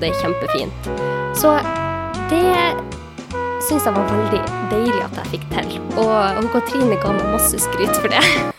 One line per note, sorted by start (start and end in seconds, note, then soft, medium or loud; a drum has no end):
0.00 0.18 G#1 medium
0.06 0.43 C#5 medium
0.06 kick medium
0.19 0.57 A#1 medium
0.19 ride medium
0.48 0.55 D#5 medium
0.58 0.96 B1 loud
0.58 hi-hat pedal medium
0.58 ride medium
0.84 1.34 G#3 medium
0.84 1.34 C#4 medium
0.84 1.34 F#4 medium
0.84 1.35 B4 medium
0.84 ride medium
0.97 1.35 C#2 medium
0.97 1.41 B4 medium
0.97 ride medium
1.36 1.74 G#1 medium
1.36 1.63 G#4 medium
1.36 hi-hat pedal medium
1.36 ride medium
1.63 2.18 E4 medium
1.63 snare soft
1.63 ride soft
1.74 2.12 F#1 medium
1.74 ride medium
2.14 2.51 G1 medium
2.14 2.57 F#4 medium
2.14 hi-hat pedal medium
2.14 ride medium
2.40 2.90 G#3 medium
2.40 2.90 C#4 medium
2.40 2.90 F#4 medium
2.40 2.90 B4 medium
2.40 ride soft
2.52 2.90 B1 medium
2.52 2.80 B4 medium
2.52 ride medium
2.91 3.29 D#2 medium
2.91 hi-hat pedal medium
2.91 ride medium
3.18 snare soft
3.18 ride soft
3.30 3.68 F2 medium
3.30 3.74 B4 medium
3.30 ride medium
3.69 4.07 F#2 medium
3.69 3.98 G#4 medium
3.69 hi-hat pedal medium
3.69 ride medium
3.95 4.44 G#3 medium
3.95 4.45 C#4 medium
3.95 4.50 E4 medium
3.95 4.45 F#4 medium
3.95 4.45 B4 medium
3.95 ride soft
4.08 4.46 G#2 medium
4.08 ride medium
4.34 kick medium
4.47 4.84 A#2 medium
4.47 4.87 F#4 medium
4.47 hi-hat pedal medium
4.47 ride medium
4.72 kick soft
4.72 ride soft
4.85 5.23 G2 medium
4.85 5.03 B4 medium
4.85 ride medium
4.99 snare soft
5.12 snare soft
5.24 5.62 D2 medium
5.24 snare soft
5.24 hi-hat pedal medium
5.24 ride medium
5.51 6.00 F3 medium
5.51 6.00 A#3 medium
5.51 6.00 D#4 medium
5.51 6.01 G#4 medium
5.51 kick medium
5.63 6.01 F#2 medium
5.63 ride medium
5.89 6.07 F4 medium
5.89 snare medium
6.02 6.40 D#2 loud
6.02 6.29 F#4 medium
6.02 hi-hat pedal medium
6.02 ride medium
6.28 6.45 A4 medium
6.28 ride soft
6.41 6.79 F2 medium
6.41 6.68 A#4 medium
6.41 ride medium
6.68 6.87 B4 medium
6.68 snare soft
6.80 7.18 C#2 medium
6.80 snare soft
6.80 hi-hat pedal medium
6.80 ride medium
6.85 7.08 C#5 medium
7.06 7.55 F3 medium
7.06 7.55 A#3 medium
7.06 7.56 D#4 medium
7.06 7.56 G#4 medium
7.06 7.26 D5 medium
7.06 kick medium
7.06 ride soft
7.19 7.57 C2 medium
7.19 ride medium
7.24 7.47 D#5 medium
7.49 7.62 G#4 soft
7.58 7.95 A#1 medium
7.58 7.85 B4 medium
7.58 hi-hat pedal medium
7.58 ride medium
7.84 7.95 D#3 medium
7.84 7.96 G#3 medium
7.84 7.96 C#4 medium
7.84 7.96 F4 medium
7.84 8.01 D#5 loud
7.84 snare medium
7.84 ride soft
7.96 8.34 A1 medium
7.96 8.51 D5 medium
7.96 snare soft
8.10 snare medium
8.23 mid tom medium
8.34 8.51 B1 medium
8.34 8.51 D#3 medium
8.34 8.51 G#3 medium
8.34 8.51 C#4 medium
8.34 8.51 F4 medium
8.34 snare medium
8.34 hi-hat pedal medium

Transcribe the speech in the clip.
det kjempefint. Så det syns jeg var veldig deilig at jeg fikk til. Og hun Katrine ga meg masse skryt for det.